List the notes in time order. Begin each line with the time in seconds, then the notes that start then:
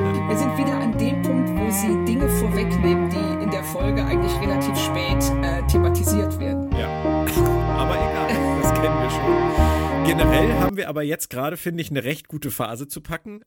Already playing: G2 G4
0.00 D#3
0.29 D#4
0.60 C#4
0.92 A#1 F3 C#4
1.24 D#4
1.56 F2 G3
1.87 F3 F4
2.19 A#1 G#4
2.51 G4
2.83 F2 F4
3.16 D#4
3.48 D#3
3.79 A#1 C#3 C#4
4.12 F4
4.44 F2 C#4
4.76 D#4
5.09 A#1 C#4
5.74 F2 F4
6.07 D#4
6.40 C#4
6.70 D#2 D#3 A#3 G4
7.05 D#4
7.36 A#1 F4
7.68 D#4
8.00 D#2
8.32 C#4
8.64 A#1 D#4
9.27 F4
9.58 D#2 D#4
9.89 C#4
10.21 A#1 D#4
10.52 C#4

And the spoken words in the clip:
wir sind wieder an dem Punkt, wo sie Dinge vorwegnehmen, die in der Folge eigentlich relativ spät äh, thematisiert werden. Ja. Aber egal, das kennen wir schon. Generell haben wir aber jetzt gerade, finde ich, eine recht gute Phase zu packen.